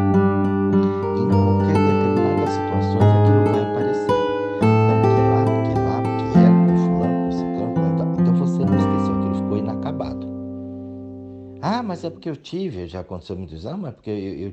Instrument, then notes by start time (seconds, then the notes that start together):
steel-string acoustic guitar
Already playing: G2 D4 G4
0.14 G3 D4
0.44 D4
0.73 G3
1.02 A#4
1.30 G2 A#4
1.60 D4 G4
1.75 A4
1.89 D4
2.17 F4
2.37 A4
2.46 G4
2.72 G2
3.00 G#2 G#4
3.26 D4
3.46 A4
3.54 G#4
3.81 D4
4.09 B4
4.61 A2 A4
4.90 C4
5.03 G4
5.17 C4
5.46 E4
5.75 G4
6.05 A4
6.34 F3 A3 C4 F4
6.68 C4 F4
7.03 C4
7.38 F4
7.76 E3
8.18 F3
8.62 G2
8.67 G3
8.72 C4
8.77 A#4 D5